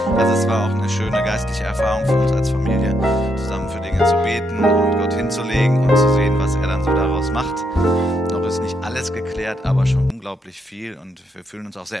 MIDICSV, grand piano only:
0, 0, Header, 1, 2, 480
1, 0, Start_track
1, 0, Tempo, 955414
1, 54, Time_signature, 4, 2, 24, 8
1, 5076, End_track
2, 0, Start_track
2, 0, Title_t, "Grand piano"
2, 0, Program_c, 0, 0
2, 0, Control_c, 0, 64, 127
2, 0, Note_on_c, 0, 60, 36
2, 0, Note_on_c, 0, 63, 33
2, 0, Note_on_c, 0, 65, 39
2, 0, Note_on_c, 0, 67, 61
2, 0, Note_on_c, 0, 70, 70
2, 0, Note_on_c, 0, 72, 67
2, 0, Note_on_c, 0, 75, 84
2, 32, Note_on_c, 0, 55, 49
2, 47, Note_on_c, 0, 58, 40
2, 55, Note_off_c, 0, 63, 0
2, 59, Note_off_c, 0, 65, 0
2, 59, Note_off_c, 0, 72, 0
2, 59, Control_c, 0, 64, 0
2, 60, Note_off_c, 0, 70, 0
2, 63, Note_off_c, 0, 60, 0
2, 63, Note_off_c, 0, 75, 0
2, 64, Note_off_c, 0, 67, 0
2, 65, Note_on_c, 0, 61, 44
2, 81, Note_on_c, 0, 65, 48
2, 83, Note_on_c, 0, 70, 51
2, 92, Note_on_c, 0, 73, 75
2, 149, Control_c, 0, 64, 127
2, 533, Note_off_c, 0, 73, 0
2, 568, Note_on_c, 0, 75, 75
2, 859, Note_off_c, 0, 75, 0
2, 899, Note_on_c, 0, 73, 63
2, 1004, Note_off_c, 0, 55, 0
2, 1010, Note_off_c, 0, 70, 0
2, 1012, Note_off_c, 0, 58, 0
2, 1021, Note_off_c, 0, 61, 0
2, 1022, Control_c, 0, 64, 0
2, 1029, Note_off_c, 0, 65, 0
2, 1038, Note_off_c, 0, 73, 0
2, 1046, Note_on_c, 0, 67, 43
2, 1048, Note_on_c, 0, 64, 44
2, 1049, Note_on_c, 0, 72, 62
2, 1095, Control_c, 0, 64, 127
2, 1332, Note_on_c, 0, 55, 37
2, 1341, Note_on_c, 0, 58, 35
2, 1350, Note_on_c, 0, 61, 34
2, 1352, Note_off_c, 0, 64, 0
2, 1360, Note_on_c, 0, 64, 39
2, 1495, Note_off_c, 0, 67, 0
2, 1503, Note_on_c, 0, 67, 33
2, 1511, Note_off_c, 0, 67, 0
2, 1518, Note_on_c, 0, 67, 46
2, 1519, Note_on_c, 0, 70, 48
2, 1526, Note_on_c, 0, 76, 66
2, 1738, Note_off_c, 0, 70, 0
2, 1745, Note_on_c, 0, 70, 37
2, 1826, Note_off_c, 0, 72, 0
2, 1972, Note_off_c, 0, 67, 0
2, 1976, Note_off_c, 0, 55, 0
2, 1976, Note_off_c, 0, 76, 0
2, 1981, Note_off_c, 0, 58, 0
2, 1985, Note_off_c, 0, 61, 0
2, 1990, Note_off_c, 0, 64, 0
2, 1990, Control_c, 0, 64, 0
2, 2005, Note_off_c, 0, 70, 0
2, 2007, Note_on_c, 0, 77, 77
2, 2011, Note_on_c, 0, 68, 59
2, 2013, Note_on_c, 0, 70, 56
2, 2080, Control_c, 0, 64, 127
2, 2301, Note_on_c, 0, 56, 48
2, 2302, Note_off_c, 0, 77, 0
2, 2309, Note_on_c, 0, 58, 42
2, 2317, Note_on_c, 0, 63, 44
2, 2327, Note_on_c, 0, 79, 53
2, 2329, Note_on_c, 0, 75, 67
2, 2330, Note_off_c, 0, 68, 0
2, 2337, Note_on_c, 0, 68, 44
2, 2338, Note_on_c, 0, 67, 47
2, 2781, Note_off_c, 0, 75, 0
2, 2781, Note_on_c, 0, 60, 36
2, 2789, Note_off_c, 0, 70, 0
2, 2790, Note_on_c, 0, 65, 31
2, 2796, Note_on_c, 0, 70, 41
2, 2959, Note_on_c, 0, 72, 81
2, 2965, Note_off_c, 0, 63, 0
2, 2965, Note_off_c, 0, 68, 0
2, 2972, Note_on_c, 0, 63, 60
2, 2973, Note_on_c, 0, 68, 59
2, 3264, Note_off_c, 0, 67, 0
2, 3442, Note_off_c, 0, 63, 0
2, 3443, Note_off_c, 0, 70, 0
2, 3444, Note_off_c, 0, 72, 0
2, 3450, Note_on_c, 0, 63, 53
2, 3451, Note_on_c, 0, 67, 52
2, 3451, Note_on_c, 0, 70, 72
2, 3894, Note_off_c, 0, 63, 0
2, 3894, Note_off_c, 0, 65, 0
2, 3894, Note_off_c, 0, 67, 0
2, 3894, Note_off_c, 0, 68, 0
2, 3896, Note_off_c, 0, 56, 0
2, 3899, Note_off_c, 0, 60, 0
2, 3900, Note_off_c, 0, 58, 0
2, 3900, Note_on_c, 0, 57, 42
2, 3902, Note_on_c, 0, 65, 38
2, 3905, Control_c, 0, 64, 0
2, 3905, Note_on_c, 0, 63, 40
2, 3905, Note_on_c, 0, 69, 49
2, 3908, Note_off_c, 0, 79, 0
2, 3928, Note_off_c, 0, 70, 0
2, 3931, Note_off_c, 0, 69, 0
2, 3932, Note_off_c, 0, 63, 0
2, 3939, Note_on_c, 0, 69, 65
2, 3940, Note_on_c, 0, 63, 48
2, 3944, Note_on_c, 0, 60, 46
2, 3984, Control_c, 0, 64, 127
2, 4376, Note_off_c, 0, 69, 0
2, 4852, Note_off_c, 0, 63, 0
2, 4854, Note_off_c, 0, 60, 0
2, 5076, Note_off_c, 0, 57, 0
2, 5076, Note_off_c, 0, 65, 0
2, 5076, End_track
0, 0, End_of_file